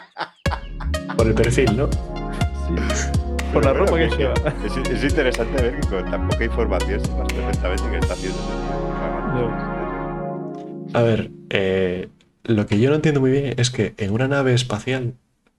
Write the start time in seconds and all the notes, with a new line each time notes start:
0.46 D#1 D#3 F#3 G#3 C#4 F4 C#5, kick, closed hi-hat
0.83 D#2
0.94 D#5, closed hi-hat
1.19 A#1, closed hi-hat
1.44 finger snap, closed hi-hat
1.67 A#1 F5, kick, closed hi-hat
1.92 D#1, kick, closed hi-hat
2.41 C#2 C#3 F3 B3 F5, kick, closed hi-hat
2.90 D#5, closed hi-hat
3.14 C#2, kick, closed hi-hat
3.39 finger snap, closed hi-hat
3.63 C#2 C#5, kick, closed hi-hat
3.87 closed hi-hat
4.12 B4
4.36 F#1 F#3 C#4 A#4, kick, closed hi-hat
4.85 C#5, closed hi-hat
5.09 F#1, closed hi-hat
5.34 finger snap, closed hi-hat
5.58 F#1 D#5, kick, closed hi-hat
5.82 F1, kick, closed hi-hat
6.19 F#2
6.31 B1 D#3 B3 F#4 D#5, kick, closed hi-hat
6.80 B4, closed hi-hat
7.04 B1, kick, closed hi-hat
7.29 finger snap, closed hi-hat
7.53 B1, kick, closed hi-hat
7.78 closed hi-hat
8.02 D#1 D#3 F#3 G#3 C#4 F4 A#4, kick, crash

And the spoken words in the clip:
Por el perfil, ¿no? Sí, Pero por la bueno, ropa que, que- lleva. Es, es interesante ver que con tan poca información sepas perfectamente qué está haciendo ese tío. Está agarrando, evidentemente. A ver, eh, lo que yo no entiendo muy bien es que en una nave espacial